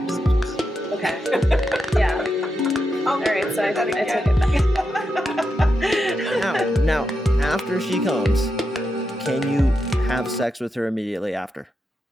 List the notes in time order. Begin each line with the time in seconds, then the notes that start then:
Already playing: D#4 F#4 G#4 C#5
0.09 F#4, closed hi-hat
0.26 F#4, kick
0.42 finger snap
0.59 G#4, snare, closed hi-hat
0.76 A#4, closed hi-hat
1.09 finger snap, closed hi-hat
1.26 A#4, closed hi-hat
1.42 A#4, kick, closed hi-hat
1.59 C#5, finger snap
1.63 finger snap
1.67 finger snap
1.72 finger snap
1.76 finger snap
1.80 finger snap
1.84 finger snap
1.88 finger snap
1.92 F#4 C5, kick, closed hi-hat
2.09 F#5, closed hi-hat
2.26 F#4, finger snap
2.59 C#4, closed hi-hat
2.65 closed hi-hat
2.70 closed hi-hat
2.76 F#4, finger snap, closed hi-hat
2.92 F#4
3.26 G#4, snare, closed hi-hat
3.42 A#4, finger snap, closed hi-hat
3.76 F#4, closed hi-hat
3.92 F#5, finger snap, closed hi-hat
4.09 F#5, closed hi-hat
4.26 F#4, kick
4.37 kick
4.42 F#4, closed hi-hat
4.48 kick
4.59 A#3 G4 A5, kick, closed hi-hat
4.76 G5, finger snap
4.92 G4
5.09 G4
5.26 D4, finger snap, closed hi-hat
5.42 G4, closed hi-hat
5.59 G4, kick
5.92 G4, finger snap, snare
6.09 A#4, closed hi-hat
6.42 finger snap, closed hi-hat
6.59 A#4, closed hi-hat
6.76 A#4, kick, closed hi-hat
6.92 D5
7.09 finger snap, closed hi-hat
7.26 G4 G5, kick, closed hi-hat
7.42 G5, closed hi-hat
7.51 closed hi-hat
7.59 G4, finger snap, closed hi-hat
7.67 closed hi-hat
7.76 G4
7.92 D4, closed hi-hat
8.09 G4, closed hi-hat
8.26 G4, finger snap, kick
8.59 G4, snare, closed hi-hat
8.76 A#4, finger snap, closed hi-hat
9.09 closed hi-hat
9.26 A#4, closed hi-hat
9.42 A#4, finger snap, closed hi-hat
9.59 D5, kick
9.76 closed hi-hat
9.78 closed hi-hat
9.81 closed hi-hat
9.83 closed hi-hat
9.85 closed hi-hat
9.88 closed hi-hat
9.90 D#4 F#4 G#4 C#5, finger snap, kick, closed hi-hat
9.92 F#4, closed hi-hat
10.09 F#5, closed hi-hat
10.17 closed hi-hat
10.26 F#4, closed hi-hat
10.34 closed hi-hat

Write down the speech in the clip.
Bzz, bzz, bzz. okay. yeah. I'll All never right. So I, hear I took it back. now, now after she comes, can you have sex with her immediately after?